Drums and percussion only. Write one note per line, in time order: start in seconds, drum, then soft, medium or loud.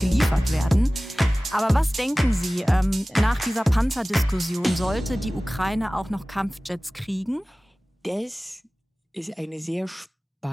0.12 closed hi-hat medium
0.12 shaker soft
0.22 kick loud
0.22 clap loud
0.22 closed hi-hat medium
0.22 shaker soft
0.36 closed hi-hat soft
0.36 shaker soft
0.47 open hi-hat loud
0.47 shaker medium
0.61 closed hi-hat medium
0.61 shaker soft
0.71 kick loud
0.71 closed hi-hat soft
0.71 shaker soft
0.85 closed hi-hat soft
0.85 shaker soft
0.96 open hi-hat loud
0.96 shaker medium
1.10 closed hi-hat soft
1.10 shaker soft
1.20 kick loud
1.20 clap loud
1.20 closed hi-hat soft
1.20 shaker soft
1.35 closed hi-hat soft
1.35 shaker soft
1.45 open hi-hat medium
1.45 shaker medium
1.59 closed hi-hat medium
1.59 shaker soft
1.70 kick loud
1.70 closed hi-hat soft
1.70 shaker soft
1.84 closed hi-hat soft
1.84 shaker soft
1.94 open hi-hat loud
1.94 shaker medium
2.08 closed hi-hat soft
2.08 shaker soft
2.18 kick loud
2.18 clap loud
2.18 closed hi-hat medium
2.18 shaker soft
2.33 closed hi-hat soft
2.33 shaker soft
2.43 open hi-hat medium
2.43 shaker medium
2.58 closed hi-hat soft
2.58 shaker soft
2.68 kick loud
2.68 closed hi-hat soft
2.68 shaker soft
2.82 closed hi-hat soft
2.82 shaker soft
2.93 open hi-hat loud
2.93 shaker medium
3.07 closed hi-hat soft
3.07 shaker soft
3.17 kick loud
3.17 clap loud
3.17 closed hi-hat soft
3.17 shaker soft
3.31 closed hi-hat soft
3.31 shaker soft
3.41 clap medium
3.41 open hi-hat medium
3.41 shaker medium
3.56 closed hi-hat soft
3.56 shaker soft
3.66 kick loud
3.66 closed hi-hat soft
3.66 shaker soft
3.80 closed hi-hat soft
3.80 shaker soft
3.91 open hi-hat loud
3.91 shaker medium
4.05 closed hi-hat soft
4.05 shaker soft
4.15 kick loud
4.15 clap loud
4.15 closed hi-hat soft
4.15 shaker soft
4.30 closed hi-hat soft
4.30 shaker soft
4.40 open hi-hat medium
4.40 shaker medium
4.54 closed hi-hat soft
4.54 shaker soft
4.65 snare loud
4.65 crash medium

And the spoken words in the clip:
geliefert werden. Aber was denken Sie, ähm, nach dieser Panzerdiskussion sollte die Ukraine auch noch Kampfjets kriegen? Das ist eine sehr spannende